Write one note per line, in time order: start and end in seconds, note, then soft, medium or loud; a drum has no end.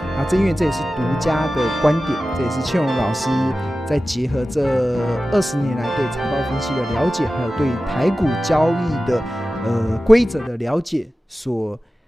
0.00 0.34 F1 loud
0.00 0.52 C3 medium
0.00 0.52 D#3 loud
0.00 0.23 F3 soft
0.00 0.52 A3 medium
0.00 0.24 C4 medium
0.00 0.24 D#4 soft
0.00 0.54 F4 medium
0.00 0.24 A4 medium
0.00 0.53 C5 medium
0.00 0.53 D#5 medium
0.00 0.53 A5 loud
0.22 0.31 D#3 loud
0.22 0.32 A3 medium
0.22 0.32 C4 medium
0.22 0.32 F4 loud
0.34 0.67 G1 medium
0.34 0.56 F3 medium
0.34 0.57 C4 medium
0.34 0.57 D#4 medium
0.34 0.57 A4 medium
0.57 0.89 C3 medium
0.57 0.89 D#3 medium
0.57 0.89 A#3 medium
0.57 0.90 F4 loud
0.57 0.90 C5 loud
0.57 0.90 D#5 loud
0.57 0.90 A#5 loud
0.67 0.87 A1 medium
0.67 0.89 F3 soft
0.67 0.90 C4 soft
0.67 0.90 D#4 soft
0.67 0.90 A4 medium
0.89 1.22 C3 loud
0.89 1.19 D#3 medium
0.89 1.20 A3 medium
0.89 1.23 F4 medium
0.89 1.22 C5 medium
0.89 1.23 D#5 medium
0.89 1.22 A5 loud
0.89 muted upright bass stroke soft
0.99 1.33 A#1 loud
0.99 1.50 D#3 loud
0.99 1.22 F3 medium
0.99 1.50 A3 medium
0.99 1.22 C4 medium
0.99 1.50 C4 medium
0.99 1.22 D#4 medium
0.99 1.50 F4 loud
0.99 1.23 A4 medium
1.21 1.54 D#3 loud
1.21 1.53 A3 loud
1.21 1.53 D4 loud
1.21 1.55 C5 medium
1.21 1.55 F5 medium
1.21 1.55 A5 medium
1.21 1.55 D6 loud
1.33 1.66 C2 medium
1.33 1.55 F3 soft
1.33 1.55 C4 medium
1.33 1.56 D#4 medium
1.33 1.56 A4 medium
1.54 1.97 A3 loud
1.54 1.96 D4 loud
1.54 1.96 D#4 loud
1.54 1.98 C5 loud
1.54 1.98 F5 loud
1.54 1.98 A5 loud
1.54 1.98 D6 loud
1.65 1.98 D2 medium
1.65 1.81 D#3 medium
1.65 1.87 F3 medium
1.65 1.81 A3 medium
1.65 1.87 C4 medium
1.65 1.81 C4 medium
1.65 1.88 D#4 medium
1.65 1.81 F4 loud
1.65 1.88 A4 medium
1.99 2.31 D#2 medium
1.99 2.20 F3 medium
1.99 2.21 C4 medium
1.99 2.18 D4 loud
1.99 2.21 D#4 medium
1.99 2.22 A4 medium
1.99 2.19 A#4 medium
1.99 2.19 D#5 medium
1.99 2.19 G5 medium
1.99 2.19 D6 loud
2.19 2.62 D#3 medium
2.19 2.62 D#3 loud
2.19 2.62 A3 loud
2.19 2.63 A3 loud
2.19 2.62 C4 loud
2.19 2.63 C4 loud
2.19 2.63 F4 loud
2.19 2.62 A4 medium
2.19 2.62 D#5 medium
2.19 2.62 F5 loud
2.19 2.62 C6 loud
2.32 2.64 F2 loud
2.32 2.53 F3 medium
2.32 2.54 C4 medium
2.32 2.54 D#4 medium
2.32 2.55 A4 medium
2.63 2.97 C3 medium
2.63 2.87 C3 medium
2.63 2.83 E3 loud
2.63 2.85 G3 medium
2.63 2.87 G3 medium
2.63 2.85 A#3 medium
2.63 2.85 G4 medium
2.63 2.86 C5 medium
2.63 2.86 E5 medium
2.63 2.66 A5 medium
2.63 2.86 A#5 loud
2.68 2.88 A#3 medium
2.68 2.88 E4 medium
2.84 3.15 A#2 medium
2.84 3.15 E3 medium
2.84 3.15 A3 medium
2.84 3.16 G4 loud
2.84 3.17 C5 medium
2.84 3.16 E5 medium
2.84 3.16 A5 loud
2.98 3.17 A2 medium
2.98 3.19 C3 medium
2.98 3.19 G3 medium
2.98 3.20 A#3 medium
2.98 3.20 E4 medium
3.17 3.48 A#2 medium
3.17 3.48 E3 medium
3.17 3.27 E3 medium
3.17 3.48 A3 medium
3.17 3.27 A#3 medium
3.17 3.27 C4 medium
3.17 3.28 G4 loud
3.17 3.49 G4 medium
3.17 3.49 C5 medium
3.17 3.49 E5 medium
3.17 3.49 A5 loud
3.17 muted upright bass stroke soft
3.31 3.63 G2 medium
3.31 3.52 C3 medium
3.31 3.52 G3 medium
3.31 3.53 A#3 medium
3.31 3.53 E4 medium
3.50 3.96 A#3 medium
3.50 3.96 E4 medium
3.50 3.96 G4 medium
3.50 3.96 A#4 medium
3.50 3.96 C5 medium
3.50 3.96 G5 medium
3.62 3.95 F2 loud
3.62 3.84 C3 medium
3.62 3.85 G3 medium
3.62 3.85 A#3 medium
3.62 3.85 E4 medium
3.95 4.08 E2 medium
3.95 4.17 A2 medium
3.95 4.17 G3 medium
3.95 4.18 A#3 medium
3.95 4.18 C#4 medium
4.07 4.17 C#2 medium
4.17 4.27 A1 medium
4.28 4.40 C#2 medium
4.28 4.50 A2 medium
4.28 4.51 G3 medium
4.28 4.51 A#3 medium
4.28 4.51 C#4 medium
4.39 4.50 A1 medium
4.50 4.61 G1 medium
4.61 4.73 A1 medium
4.61 4.83 A2 soft
4.61 4.75 G3 loud
4.61 4.83 G3 medium
4.61 4.75 A#3 medium
4.61 4.84 A#3 medium
4.61 4.75 C#4 medium
4.61 4.84 C#4 medium
4.61 4.75 A4 loud
4.73 4.83 G1 medium
4.83 4.94 E1 medium
4.94 5.26 A#1 loud
4.94 5.16 A2 medium
4.94 5.13 G3 medium
4.94 5.16 G3 medium
4.94 5.16 A#3 medium
4.94 5.13 C#4 medium
4.94 5.16 C#4 medium
4.94 5.14 C#4 medium
4.94 5.13 E4 medium
4.94 5.14 G4 medium
4.94 5.14 A#4 medium
4.94 5.14 E5 medium
5.15 5.24 F3 medium
5.15 5.61 A3 loud
5.15 5.60 C4 medium
5.15 5.24 C4 medium
5.15 5.23 D4 medium
5.15 5.61 F4 medium
5.15 5.60 G4 medium
5.15 5.23 A4 loud
5.15 5.61 C5 medium
5.15 5.61 D5 medium
5.15 5.61 G5 loud
5.27 5.46 D2 medium
5.27 5.48 D3 medium
5.27 5.49 A3 soft
5.27 5.49 C4 medium
5.27 5.49 F4 medium
5.47 muted upright bass stroke soft
5.59 5.92 A1 medium
5.59 5.81 D3 medium
5.59 6.09 F3 medium
5.59 5.81 A3 medium
5.59 6.09 C4 medium
5.59 5.82 C4 medium
5.59 6.08 D4 medium
5.59 5.82 F4 medium
5.59 6.08 A4 loud
5.82 6.12 C3 medium
5.82 6.12 F3 medium
5.82 6.11 A3 loud
5.82 6.12 F4 medium
5.82 6.12 C5 loud
5.82 6.11 D5 loud
5.82 6.12 A5 loud
5.92 6.25 A#1 medium
5.92 6.14 D3 soft
5.92 6.14 A3 medium
5.92 6.14 C4 soft
5.92 6.15 F4 medium
6.13 6.22 F3 medium
6.13 6.44 A3 medium
6.13 6.22 C4 medium
6.13 6.45 C4 loud
6.13 6.22 D4 medium
6.13 6.47 F4 medium
6.13 6.46 G4 medium
6.13 6.22 A4 loud
6.13 6.47 C5 medium
6.13 6.47 D5 medium
6.13 6.47 G5 loud
6.25 6.57 C2 loud
6.25 6.46 D3 medium
6.25 6.47 A3 medium
6.25 6.47 C4 medium
6.25 6.47 F4 medium
6.45 6.79 F3 loud
6.45 6.78 A3 loud
6.45 6.79 C4 loud
6.45 6.80 A4 loud
6.45 6.80 D5 medium
6.45 6.80 F5 loud
6.45 6.80 C6 loud
6.57 6.77 D2 medium
6.57 6.79 D3 medium
6.57 6.80 A3 soft
6.57 6.80 C4 medium
6.57 6.80 F4 medium
6.78 7.21 F3 loud
6.78 6.90 F3 loud
6.78 6.91 A3 loud
6.78 7.21 C4 medium
6.78 6.91 C4 medium
6.78 7.21 D4 medium
6.78 7.21 A4 loud
6.78 6.92 A4 medium
6.78 6.92 D5 medium
6.78 6.92 F5 medium
6.78 muted upright bass stroke soft
6.82 6.92 C6 loud
6.90 7.09 D#2 medium
6.90 7.24 C3 medium
6.90 7.12 D3 medium
6.90 7.24 F3 medium
6.90 7.12 A3 medium
6.90 7.24 A3 medium
6.90 7.12 C4 medium
6.90 7.13 F4 medium
6.94 7.26 F4 medium
6.94 7.26 C5 medium
6.94 7.26 D5 medium
6.94 7.26 A5 loud
7.24 7.56 E2 medium
7.24 7.45 D3 soft
7.24 7.46 A3 soft
7.24 7.43 A3 medium
7.24 7.46 C4 medium
7.24 7.44 C4 loud
7.24 7.46 D4 medium
7.24 7.45 F4 medium
7.24 7.47 F4 medium
7.24 7.45 A4 medium
7.24 7.45 C5 medium
7.24 7.45 F5 loud
7.45 7.77 A3 loud
7.45 7.77 C4 medium
7.45 7.78 D4 medium
7.45 7.77 E4 medium
7.45 7.78 A4 medium
7.45 7.78 C5 medium
7.45 7.78 E5 loud
7.56 7.88 F2 loud
7.56 7.78 D3 medium
7.56 7.78 A3 medium
7.56 7.79 C4 medium
7.56 7.79 F4 medium
7.75 8.19 F3 loud
7.75 8.19 B3 loud
7.75 8.20 B3 medium
7.75 8.19 D4 loud
7.75 8.20 D4 loud
7.75 8.19 F4 loud
7.75 8.20 F4 medium
7.79 8.21 D4 medium
7.79 8.20 G4 medium
7.79 8.21 B4 medium
7.79 8.21 F5 loud
7.89 8.00 G2 medium
7.89 8.11 G2 medium
7.89 8.11 F3 soft
7.89 8.12 B3 medium
7.89 8.12 D4 medium
8.00 8.10 F2 medium
8.11 8.21 D2 medium
8.21 8.43 G2 medium
8.21 8.53 A2 medium
8.21 8.43 F3 medium
8.21 8.43 B3 medium
8.21 8.54 B3 medium
8.21 8.44 D4 medium
8.21 8.54 D4 medium
8.21 8.54 D5 medium
8.25 8.54 F4 medium
8.25 8.54 G4 medium
8.25 8.54 B4 medium
8.25 8.54 G5 loud
8.41 8.85 F3 loud
8.41 8.85 B3 medium
8.41 8.85 D4 loud
8.41 8.85 G4 loud
8.54 8.76 G2 soft
8.54 8.86 B2 medium
8.54 8.77 F3 medium
8.54 8.77 B3 medium
8.54 8.89 B3 medium
8.54 8.89 D4 medium
8.54 8.77 D4 soft
8.54 8.89 D4 medium
8.54 8.88 F4 medium
8.54 8.89 G4 medium
8.54 8.89 B4 medium
8.54 8.89 F5 medium
8.87 9.09 G2 medium
8.87 9.19 A2 loud
8.87 9.09 F3 medium
8.87 9.09 B3 medium
8.87 9.08 B3 medium
8.87 9.10 D4 medium
8.87 9.07 D4 medium
8.87 9.08 D4 medium
8.87 9.08 F4 medium
8.87 9.08 G4 medium
8.87 9.08 B4 medium
8.87 9.08 F5 medium
9.10 10.16 G3 medium
9.10 10.16 A#3 medium
9.10 10.16 C4 medium
9.10 10.16 E4 medium
9.10 10.16 G4 medium
9.10 10.16 A#4 medium
9.10 10.16 E5 medium
9.19 9.52 G2 medium
9.19 9.41 C3 soft
9.19 9.42 G3 soft
9.19 9.42 A#3 medium
9.19 9.42 E4 medium
9.39 9.83 E3 medium
9.39 9.83 A#3 medium
9.39 9.83 C4 medium
9.39 9.83 G4 loud
9.53 9.85 G2 medium
9.53 9.75 C3 medium
9.53 9.76 G3 medium
9.53 9.76 A#3 medium
9.53 9.76 E4 medium
9.86 10.18 E2 medium
9.86 10.07 C3 medium
9.86 10.08 G3 medium
9.86 10.08 A#3 medium
9.86 10.09 E4 medium
10.19 10.47 D2 medium
10.19 10.40 C3 medium
10.19 10.41 G3 medium
10.19 10.41 A#3 medium
10.19 10.41 E4 medium
10.39 10.47 E3 loud
10.39 10.47 A#3 medium
10.39 10.47 C4 loud
10.39 10.47 G4 loud